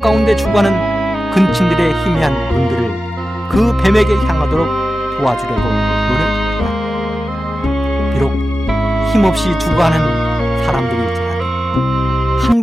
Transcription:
0.00 0.42 C#2 medium
0.00 0.11 C#3 medium
0.00 1.46 E3 medium
0.00 0.43 G#3 soft
0.00 0.47 C#4 medium
0.00 1.46 G#4 medium
0.00 1.46 C#5 medium
0.00 1.46 G#5 medium
0.11 1.44 C#3 soft
0.45 1.44 G#1 medium
0.45 1.45 G#3 medium
0.45 1.15 E4 medium
1.14 2.17 D#4 medium
1.48 2.47 A#1 medium
1.48 2.15 A#3 medium
1.48 3.51 F4 medium
1.48 3.51 A#4 medium
1.48 3.51 F5 medium
1.48 3.51 A#5 medium
1.82 2.48 F4 soft
2.15 3.49 A#3 soft
2.15 2.52 C#4 medium
2.49 3.49 F2 medium
2.49 2.92 A#3 medium
2.49 3.49 F4 medium
3.17 4.50 C4 medium
3.52 4.51 C2 loud
3.52 4.20 C4 medium
3.52 5.55 G4 medium
3.52 7.60 C5 medium
3.52 7.60 D#5 medium
3.52 7.60 C6 medium
3.87 4.55 G4 soft
4.22 5.54 C4 medium
4.55 5.53 G1 medium
4.55 5.26 C4 loud
4.55 5.55 G4 medium
5.24 5.58 F4 medium
5.57 6.56 G#1 loud
5.57 5.89 G#3 medium
5.57 6.62 D#4 loud
5.57 9.67 G#4 medium
5.91 6.24 G#3 medium
6.25 6.58 G#3 medium
6.59 7.60 D#2 medium
6.59 7.60 G#3 medium
6.59 7.29 A#3 medium
7.28 7.67 C4 medium
7.64 8.64 C#2 loud
7.64 8.32 C#3 medium
7.64 8.41 C#4 medium
7.64 9.69 C#5 medium
7.64 11.72 C#6 medium
7.99 8.66 G#3 soft
8.34 9.67 C#3 soft
8.67 9.66 G#1 medium
8.67 9.68 G#3 medium
8.67 9.38 E4 medium
9.36 10.41 D#4 medium
9.70 10.69 A#1 loud
9.70 10.38 A#3 medium
9.70 11.73 A#4 medium
9.70 11.73 F5 medium
10.05 10.71 F4 medium
10.39 11.72 A#3 medium
10.39 10.75 C#4 medium
10.73 11.71 F2 medium
10.73 11.42 A#3 loud
10.73 11.72 F4 medium
11.40 12.52 C4 loud
11.74 12.52 C2 medium
11.74 12.41 C4 medium
11.74 12.52 G4 medium
11.74 12.52 C5 medium
11.74 12.52 D#5 medium
11.74 12.52 C6 medium
12.09 12.52 G4 medium
12.43 12.52 C4 medium

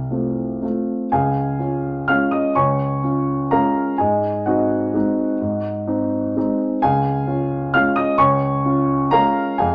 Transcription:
0.00 0.65 C2 soft
0.00 0.89 F5 soft
0.11 0.59 A3 soft
0.11 0.59 C4 soft
0.11 0.59 F4 soft
0.62 1.09 A3 soft
0.62 1.09 C4 soft
0.62 1.09 F4 soft
1.12 1.59 C#2 soft
1.12 2.05 G#4 soft
1.12 2.05 F5 soft
1.12 2.08 G#5 medium
1.59 2.04 C#4 soft
1.59 2.04 F4 soft
2.08 2.52 G#3 soft
2.08 2.53 C#4 soft
2.08 2.53 F4 soft
2.08 2.31 F5 soft
2.08 2.33 F6 medium
2.31 2.55 D#5 soft
2.31 2.56 D#6 medium
2.55 3.02 C#2 soft
2.55 3.47 C#5 soft
2.55 3.47 G#5 soft
2.55 3.51 C#6 medium
3.03 3.47 C#4 soft
3.03 3.48 F4 soft
3.51 3.95 G#3 soft
3.51 3.95 C#4 soft
3.51 3.96 F4 soft
3.51 3.96 A#4 soft
3.51 3.96 F5 soft
3.51 3.99 A#5 medium
3.98 4.46 G#2 soft
3.98 4.44 G#4 soft
3.98 4.44 D#5 soft
3.98 4.47 G#5 soft
4.46 4.91 C4 soft
4.46 4.91 D#4 soft
4.46 6.56 F#4 soft
4.46 6.56 D#5 soft
4.46 6.59 F#5 soft
4.94 5.37 G#3 soft
4.94 5.37 C4 soft
4.94 5.37 D#4 soft
5.41 5.86 G#2 soft
5.87 6.32 C4 soft
5.87 6.32 D#4 soft
6.36 6.79 G#3 soft
6.36 6.79 C4 soft
6.36 6.79 D#4 soft
6.82 7.27 C#2 soft
6.82 7.70 G#4 soft
6.82 7.71 F5 soft
6.82 7.74 G#5 medium
7.27 7.70 C#4 soft
7.27 7.70 F4 soft
7.74 8.15 G#3 soft
7.74 8.15 C#4 soft
7.74 8.16 F4 soft
7.74 7.96 F5 soft
7.74 7.97 F6 medium
7.96 8.18 D#5 medium
7.96 8.18 D#6 medium
8.18 8.63 C#2 soft
8.18 9.08 C#5 medium
8.18 9.08 G#5 medium
8.18 9.12 C#6 medium
8.65 9.08 C#4 soft
8.65 9.08 F4 soft
9.11 9.54 G#3 soft
9.11 9.54 C#4 soft
9.11 9.55 F4 soft
9.11 9.55 A#4 medium
9.11 9.55 F5 medium
9.11 9.58 A#5 medium
9.58 9.74 F2 soft
9.58 9.74 G#4 soft
9.58 9.74 F5 soft
9.58 9.74 G#5 medium

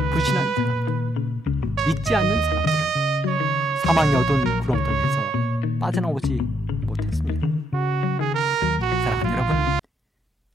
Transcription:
0.00 0.24 C#2 loud
0.00 1.13 B4 loud
0.13 0.23 C#3 medium
0.27 0.49 B2 medium
0.27 0.41 C#3 medium
0.57 1.37 A#2 medium
0.57 0.79 B2 medium
0.87 1.09 D#3 medium
1.16 1.38 C#3 medium
1.46 1.60 C#2 medium
1.46 1.58 C#3 medium
1.62 2.01 G#1 medium
1.62 1.85 B2 medium
1.77 1.90 C#5 medium
1.92 2.14 C#3 medium
2.06 2.33 G#1 medium
2.06 2.62 D#5 loud
2.22 2.32 D#3 medium
2.35 2.62 D#2 loud
2.52 2.62 D#3 medium
2.64 2.87 C#3 medium
2.64 2.80 D#3 medium
2.64 3.22 D#5 loud
2.95 3.75 C#3 medium
3.24 3.36 F#3 medium
3.24 3.82 C#5 loud
3.40 3.63 D#3 medium
3.84 3.99 D#2 medium
3.84 4.06 F#3 medium
3.84 4.41 C#5 loud
4.01 4.40 A#1 medium
4.13 4.36 F3 medium
4.43 4.71 A#1 medium
4.43 4.66 F#3 medium
4.43 4.58 A#4 medium
4.73 5.00 C#2 loud
4.73 4.85 D#3 medium
4.73 5.60 C#5 loud
4.90 5.00 C#3 medium
5.04 5.26 B2 medium
5.04 5.18 C#3 medium
5.34 6.14 A#2 medium
5.34 5.56 B2 medium
5.63 5.86 D#3 medium
5.94 6.16 F3 medium
6.23 6.38 C#2 medium
6.23 6.36 C#3 medium
6.38 6.78 G#1 medium
6.38 6.62 B2 medium
6.69 6.91 C#3 medium
6.82 7.09 G#1 medium
6.99 7.09 D#3 medium
7.12 7.39 D#2 loud
7.29 7.39 D#3 medium
7.42 7.65 C#3 medium
7.42 7.57 D#3 medium
7.72 8.53 C#3 medium
7.72 8.16 F#4 medium
8.03 8.15 F#3 medium
8.19 8.41 D#3 medium
8.19 8.32 G#4 medium
8.34 8.76 A#4 loud
8.62 8.76 D#2 medium
8.62 8.84 F#3 medium
8.78 9.18 A#1 medium
8.78 9.21 F#4 loud
8.92 9.14 F3 medium
9.22 9.49 A#1 medium
9.22 9.44 F#3 medium
9.22 9.79 F4 loud
9.51 9.79 C#2 loud
9.51 9.63 D#3 medium
9.67 9.78 C#3 medium

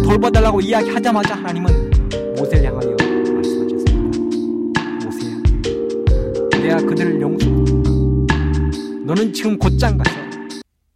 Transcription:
0.00 0.14 A#1 medium
0.00 2.95 G#3 medium
0.00 2.96 C4 medium
0.00 2.97 D4 medium
0.00 2.10 G4 medium
0.34 kick loud
0.34 closed hi-hat medium
0.34 shaker medium
0.61 shaker medium
0.79 1.20 A#4 medium
0.79 tambourine soft
0.79 shaker soft
1.23 cross-stick loud
1.23 closed hi-hat medium
1.23 shaker medium
1.48 shaker medium
1.67 1.91 A#4 medium
1.67 kick medium
1.67 tambourine medium
1.67 shaker soft
1.92 kick medium
1.92 shaker soft
2.11 2.36 A#4 medium
2.11 2.36 D5 medium
2.11 closed hi-hat medium
2.11 shaker medium
2.36 2.80 G#4 medium
2.36 2.79 C5 medium
2.36 shaker soft
2.54 kick loud
2.54 tambourine soft
2.54 shaker soft
2.81 3.23 G4 medium
2.81 3.23 A#4 medium
2.81 shaker soft
2.99 3.88 B3 medium
2.99 3.88 D#4 medium
2.99 3.89 E4 medium
2.99 3.89 F#4 loud
2.99 cross-stick loud
2.99 closed hi-hat medium
2.99 shaker medium
3.25 shaker soft
3.43 tambourine medium
3.43 shaker soft
3.86 6.48 A#3 medium
3.86 6.49 D4 medium
3.86 kick loud
3.86 closed hi-hat medium
3.86 shaker medium
3.90 6.50 D#4 medium
3.90 6.51 F4 medium
4.13 shaker medium
4.31 tambourine soft
4.31 shaker soft
4.75 cross-stick loud
4.75 closed hi-hat medium
4.75 shaker medium
5.00 shaker medium
5.19 tambourine medium
5.19 shaker soft
5.45 kick medium
5.45 shaker soft
5.64 6.07 G4 medium
5.64 6.07 A#4 medium
5.64 closed hi-hat medium
5.64 shaker medium
5.90 shaker soft
6.07 6.34 C5 medium
6.07 kick loud
6.07 tambourine soft
6.07 shaker soft
6.34 6.77 G4 medium
6.34 6.76 A#4 medium
6.34 shaker soft
6.52 7.41 G#3 medium
6.52 7.42 C4 medium
6.52 7.41 D4 medium
6.52 cross-stick loud
6.52 closed hi-hat medium
6.52 shaker medium
6.56 7.43 F4 medium
6.78 shaker soft
6.96 tambourine medium
6.96 shaker soft
7.40 7.80 C2 loud
7.40 10.62 A#3 medium
7.40 10.62 D4 medium
7.40 closed hi-hat medium
7.40 shaker medium
7.44 10.62 D#4 medium
7.44 10.62 G4 medium
7.66 shaker medium
7.84 8.24 C2 loud
7.84 tambourine soft
7.84 shaker soft
8.29 8.68 D2 medium
8.29 cross-stick loud
8.29 closed hi-hat medium
8.29 shaker medium
8.54 shaker soft
8.72 tambourine medium
8.72 shaker soft
9.16 closed hi-hat medium
9.16 shaker medium
9.43 shaker soft
9.62 10.01 C2 medium
9.62 tambourine soft
9.62 shaker soft
9.87 shaker soft
10.05 cross-stick loud
10.05 closed hi-hat medium
10.05 shaker medium
10.32 shaker soft
10.50 tambourine medium
10.50 shaker soft

